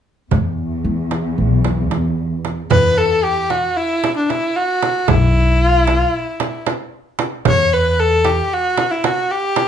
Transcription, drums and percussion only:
0.31 darbuka dum medium
0.31 frame drum medium
0.58 darbuka ka soft
0.71 darbuka ka soft
1.11 darbuka tek medium
1.11 frame drum soft
1.64 darbuka tek medium
1.64 frame drum medium
1.91 darbuka tek medium
1.91 frame drum medium
2.18 darbuka ka soft
2.45 frame drum medium
2.70 darbuka dum medium
2.70 frame drum medium
2.97 darbuka ka soft
3.24 darbuka ka soft
3.50 darbuka tek medium
3.50 frame drum medium
4.04 darbuka tek medium
4.04 frame drum medium
4.30 darbuka tek medium
4.30 frame drum medium
4.56 darbuka ka soft
4.83 frame drum medium
5.08 frame drum medium
5.08 darbuka dum medium
5.87 darbuka tek medium
5.87 frame drum medium
6.40 darbuka tek medium
6.40 frame drum medium
6.66 darbuka tek medium
6.66 frame drum medium
6.94 darbuka ka soft
7.19 darbuka tek medium
7.19 frame drum medium
7.45 frame drum medium
7.45 darbuka dum medium
7.72 darbuka ka soft
8.25 darbuka tek medium
8.25 frame drum medium
8.77 darbuka tek medium
8.77 frame drum medium
9.04 darbuka tek medium
9.04 frame drum medium
9.30 darbuka ka soft
9.56 darbuka tek medium
9.56 frame drum medium

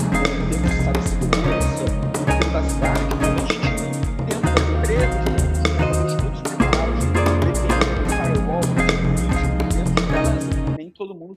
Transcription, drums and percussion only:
0.14 shaker soft
0.25 cross-stick loud
0.25 shaker soft
0.40 low conga medium
0.52 shaker medium
0.67 kick loud
0.67 shaker soft
0.79 low conga medium
0.79 shaker soft
0.95 high bongo medium
1.06 kick loud
1.06 shaker medium
1.21 low conga medium
1.21 shaker soft
1.33 cross-stick loud
1.33 shaker soft
1.60 low conga medium
1.60 shaker medium
1.77 shaker soft
1.87 kick loud
1.87 shaker soft
2.03 low conga medium
2.14 high bongo medium
2.14 shaker medium
2.31 shaker soft
2.42 cross-stick loud
2.42 low conga medium
2.42 shaker soft
2.69 shaker medium
2.84 low conga medium
2.84 shaker soft
2.95 cross-stick soft
2.95 high bongo medium
2.95 shaker soft
3.11 high bongo medium
3.23 low conga medium
3.23 shaker medium
3.38 kick medium
3.38 high bongo medium
3.38 shaker soft
3.50 cross-stick loud
3.50 shaker soft
3.65 kick loud
3.65 low conga medium
3.77 shaker medium
3.93 shaker soft
4.03 kick loud
4.03 shaker soft
4.19 low conga medium
4.31 high bongo medium
4.31 shaker medium
4.46 shaker soft
4.57 cross-stick medium
4.57 low conga medium
4.57 shaker soft
4.85 shaker medium
4.99 kick medium
4.99 low conga medium
4.99 shaker soft
5.12 shaker soft
5.26 high bongo medium
5.38 kick loud
5.38 low conga medium
5.38 shaker medium
5.54 shaker soft
5.65 cross-stick loud
5.65 shaker soft
5.81 low conga medium
5.93 shaker medium
6.09 shaker soft
6.19 kick loud
6.19 low conga medium
6.19 shaker soft
6.45 high bongo medium
6.45 shaker medium
6.61 low conga medium
6.61 shaker soft
6.73 cross-stick loud
6.73 shaker soft
7.00 low conga medium
7.00 shaker medium
7.16 shaker soft
7.26 cross-stick soft
7.26 high bongo medium
7.26 shaker soft
7.42 high bongo medium
7.42 low conga medium
7.55 shaker medium
7.70 high bongo medium
7.70 shaker soft
7.81 cross-stick loud
7.81 low conga medium
7.81 shaker soft
7.97 kick medium
8.09 shaker medium
8.24 low conga medium
8.24 shaker soft
8.35 kick loud
8.35 shaker soft
8.62 high bongo medium
8.62 low conga medium
8.62 shaker medium
8.78 shaker soft
8.89 cross-stick medium
8.89 shaker soft
9.05 low conga medium
9.17 shaker medium
9.32 kick loud
9.32 shaker soft
9.43 low conga medium
9.43 shaker soft
9.60 high bongo medium
9.71 kick loud
9.71 shaker medium
9.86 low conga medium
9.86 shaker soft
9.97 cross-stick loud
9.97 shaker soft
10.24 low conga medium
10.24 shaker medium
10.41 shaker soft
10.52 kick loud
10.52 shaker soft
10.67 low conga medium

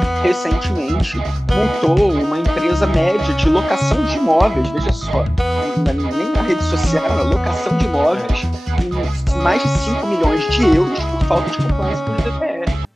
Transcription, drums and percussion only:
0.02 kick loud
0.02 snare loud
0.15 closed hi-hat medium
0.27 open hi-hat medium
0.41 closed hi-hat medium
0.51 kick loud
0.51 closed hi-hat medium
0.64 snare soft
0.64 closed hi-hat medium
0.75 open hi-hat medium
0.88 closed hi-hat medium
1.00 kick loud
1.00 snare loud
1.14 closed hi-hat medium
1.25 open hi-hat medium
1.36 closed hi-hat medium
1.49 kick loud
1.49 closed hi-hat medium
1.63 closed hi-hat soft
1.74 open hi-hat medium
1.86 closed hi-hat medium
1.97 kick loud
1.97 snare loud
2.10 closed hi-hat medium
2.21 open hi-hat medium
2.35 closed hi-hat soft
2.44 kick loud
2.44 closed hi-hat medium
2.58 snare soft
2.58 closed hi-hat medium
2.69 open hi-hat medium
2.82 closed hi-hat medium
2.94 kick loud
2.94 snare loud
3.08 closed hi-hat soft
3.19 open hi-hat medium
3.30 closed hi-hat medium
3.43 kick loud
3.43 closed hi-hat medium
3.57 closed hi-hat soft
3.68 open hi-hat medium
3.80 closed hi-hat medium
3.91 kick loud
3.91 snare loud
4.05 closed hi-hat medium
4.16 open hi-hat medium
4.30 closed hi-hat medium
4.40 kick loud
4.40 snare medium
4.65 high tom medium
4.78 high tom medium
4.89 kick loud
4.89 mid tom loud
5.13 floor tom loud
5.26 floor tom loud
5.38 kick loud
5.38 closed hi-hat medium
5.52 closed hi-hat soft
5.62 open hi-hat medium
5.75 closed hi-hat medium
5.86 kick loud
5.86 snare loud
6.00 closed hi-hat medium
6.11 open hi-hat medium
6.25 closed hi-hat medium
6.35 kick loud
6.35 closed hi-hat medium
6.48 snare soft
6.48 closed hi-hat medium
6.58 open hi-hat medium
6.72 closed hi-hat medium
6.83 kick loud
6.83 snare loud
6.98 closed hi-hat medium
7.09 open hi-hat medium
7.20 closed hi-hat medium
7.32 kick loud
7.32 closed hi-hat medium
7.46 closed hi-hat soft
7.57 open hi-hat medium
7.70 closed hi-hat medium
7.81 kick loud
7.81 snare loud
7.94 closed hi-hat soft
8.05 open hi-hat medium
8.19 closed hi-hat medium
8.29 kick loud
8.29 closed hi-hat medium
8.42 snare soft
8.42 closed hi-hat medium
8.53 open hi-hat medium
8.66 closed hi-hat medium
8.78 kick loud
8.78 snare loud
8.92 closed hi-hat soft
9.03 open hi-hat medium
9.15 closed hi-hat medium
9.27 kick loud
9.27 closed hi-hat medium
9.40 closed hi-hat soft
9.52 open hi-hat medium
9.64 closed hi-hat medium
9.75 kick loud
9.75 snare loud
9.89 closed hi-hat medium
10.00 open hi-hat medium
10.13 closed hi-hat medium
10.23 kick loud
10.23 closed hi-hat medium
10.37 snare soft
10.37 closed hi-hat medium
10.47 open hi-hat medium
10.61 closed hi-hat medium
10.72 kick loud
10.72 snare loud
10.87 closed hi-hat soft
10.97 open hi-hat medium
11.09 closed hi-hat medium
11.21 kick loud
11.21 snare medium
11.35 snare medium
11.46 snare medium
11.59 snare medium
11.69 kick loud
11.69 high tom medium
11.82 high tom medium
11.94 high tom medium
12.07 mid tom medium
12.18 kick loud
12.18 snare loud
12.18 crash medium
12.67 kick loud
12.67 snare loud
12.67 crash medium

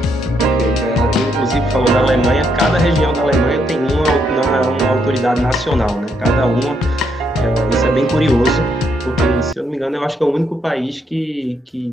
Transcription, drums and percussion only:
0.03 kick medium
0.03 open hi-hat soft
0.23 closed hi-hat soft
0.41 closed hi-hat medium
0.60 snare soft
0.60 closed hi-hat soft
0.76 closed hi-hat medium
0.96 kick medium
0.96 closed hi-hat soft
1.13 snare loud
1.13 closed hi-hat medium
1.33 closed hi-hat medium
1.50 closed hi-hat medium
1.70 closed hi-hat medium
1.87 closed hi-hat loud
2.07 closed hi-hat medium
2.24 kick medium
2.24 closed hi-hat medium
2.44 closed hi-hat medium
2.60 snare loud
2.60 closed hi-hat medium
2.79 kick medium
2.79 closed hi-hat medium
2.96 kick medium
2.96 closed hi-hat medium
3.15 closed hi-hat soft
3.33 kick medium
3.33 closed hi-hat medium
3.69 closed hi-hat medium
3.89 kick medium
3.89 closed hi-hat soft
4.05 cross-stick loud
4.05 closed hi-hat medium
4.43 closed hi-hat medium
4.63 closed hi-hat soft
4.79 closed hi-hat medium
5.16 closed hi-hat medium
5.36 cross-stick soft
5.36 closed hi-hat soft
5.52 cross-stick loud
5.52 closed hi-hat medium
5.71 kick medium
5.88 closed hi-hat medium
6.08 closed hi-hat soft
6.25 kick loud
6.25 closed hi-hat medium
6.62 closed hi-hat medium
6.81 kick medium
6.81 closed hi-hat soft
6.98 cross-stick loud
6.98 closed hi-hat medium
7.36 kick medium
7.36 closed hi-hat medium
7.56 closed hi-hat soft
7.72 closed hi-hat medium
8.09 closed hi-hat medium
8.28 kick medium
8.28 cross-stick soft
8.28 closed hi-hat soft
8.45 cross-stick loud
8.45 closed hi-hat medium
8.81 kick medium
8.81 closed hi-hat medium
9.00 closed hi-hat soft
9.18 kick loud
9.18 closed hi-hat medium

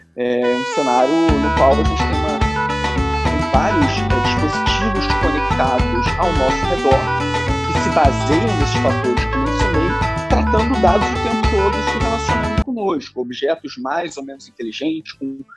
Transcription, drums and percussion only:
1.29 kick medium
1.29 closed hi-hat soft
1.57 cross-stick medium
1.57 closed hi-hat soft
1.57 high conga medium
1.57 low conga medium
1.57 low agogo medium
1.73 closed hi-hat soft
1.85 kick medium
1.85 closed hi-hat soft
2.00 cross-stick medium
2.00 high conga medium
2.00 low agogo medium
2.13 closed hi-hat soft
2.13 low conga medium
2.28 closed hi-hat soft
2.41 kick medium
2.41 cross-stick medium
2.41 closed hi-hat soft
2.41 low agogo medium
2.70 closed hi-hat soft
2.84 cross-stick medium
2.84 closed hi-hat soft
2.84 low agogo medium
2.97 kick medium
2.97 closed hi-hat soft
2.97 low conga medium
3.25 cross-stick medium
3.25 closed hi-hat soft
3.25 high conga medium
3.25 low conga medium
3.25 low agogo medium
3.39 closed hi-hat soft
3.39 high conga medium
3.54 kick medium
3.54 closed hi-hat soft
3.81 cross-stick medium
3.81 closed hi-hat soft
3.81 high conga medium
3.81 low conga medium
3.81 low agogo medium
3.97 closed hi-hat soft
4.10 kick medium
4.10 closed hi-hat soft
4.25 cross-stick medium
4.25 high conga medium
4.25 low agogo medium
4.37 closed hi-hat soft
4.37 low conga medium
4.54 closed hi-hat soft
4.66 kick medium
4.66 cross-stick medium
4.66 closed hi-hat soft
4.66 low agogo medium
4.95 closed hi-hat soft
5.10 kick medium
5.10 cross-stick medium
5.10 closed hi-hat soft
5.10 low agogo medium
5.21 kick medium
5.21 closed hi-hat soft
5.21 low conga medium
5.51 closed hi-hat soft
5.51 high conga medium
5.51 low conga medium
5.51 low agogo medium
5.64 closed hi-hat soft
5.64 high conga medium
5.80 kick medium
5.80 closed hi-hat soft
6.06 cross-stick medium
6.06 closed hi-hat soft
6.06 high conga medium
6.06 low conga medium
6.06 low agogo medium
6.22 closed hi-hat soft
6.35 kick medium
6.35 closed hi-hat soft
6.49 cross-stick medium
6.49 high conga medium
6.49 low agogo medium
6.63 closed hi-hat soft
6.63 low conga medium
6.78 closed hi-hat soft
6.91 kick medium
6.91 cross-stick medium
6.91 closed hi-hat soft
6.91 low agogo medium
7.20 closed hi-hat soft
7.34 cross-stick medium
7.34 closed hi-hat soft
7.34 low agogo medium
7.47 kick medium
7.47 closed hi-hat soft
7.47 low conga medium
7.75 cross-stick medium
7.75 closed hi-hat soft
7.75 high conga medium
7.75 low conga medium
7.75 low agogo medium
7.89 closed hi-hat soft
7.89 high conga medium
8.04 kick medium
8.04 closed hi-hat soft
8.31 cross-stick medium
8.31 closed hi-hat soft
8.31 high conga medium
8.31 low conga medium
8.31 low agogo medium
8.47 closed hi-hat soft
8.60 kick medium
8.60 closed hi-hat soft
8.74 cross-stick medium
8.74 high conga medium
8.74 low agogo medium
8.88 closed hi-hat soft
8.88 low conga medium
9.04 closed hi-hat soft
9.17 kick medium
9.17 cross-stick medium
9.17 closed hi-hat soft
9.17 low agogo medium
9.46 closed hi-hat soft
9.60 kick medium
9.60 cross-stick medium
9.60 closed hi-hat soft
9.60 low agogo medium
9.73 kick medium
9.73 closed hi-hat soft
9.73 low conga soft
9.88 high conga medium
10.01 closed hi-hat soft
10.01 high conga medium
10.01 low conga medium
10.01 low agogo medium
10.16 closed hi-hat soft
10.16 high conga medium
10.30 kick medium
10.30 closed hi-hat soft
10.57 cross-stick medium
10.57 closed hi-hat soft
10.57 high conga medium
10.57 low conga medium
10.57 low agogo medium
10.73 closed hi-hat soft
10.87 kick medium
10.87 closed hi-hat soft
11.01 cross-stick medium
11.01 high conga medium
11.01 low agogo medium
11.15 closed hi-hat soft
11.15 low conga medium
11.30 closed hi-hat soft
11.43 kick medium
11.43 cross-stick medium
11.43 closed hi-hat soft
11.43 low agogo medium
11.73 closed hi-hat soft
11.87 cross-stick medium
11.87 closed hi-hat soft
11.87 low agogo medium
12.00 kick medium
12.00 closed hi-hat soft
12.00 low conga medium
12.29 cross-stick medium
12.29 closed hi-hat soft
12.29 high conga medium
12.29 low conga medium
12.29 low agogo medium
12.43 closed hi-hat soft
12.43 high conga medium
12.57 kick medium
12.57 closed hi-hat medium

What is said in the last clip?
É um cenário no qual a gente tem uma tem vários é, dispositivos conectados ao nosso redor que se baseiam nesses fatores que eu mencionei, tratando dados o tempo todo e se relacionando conosco, objetos mais ou menos inteligentes, com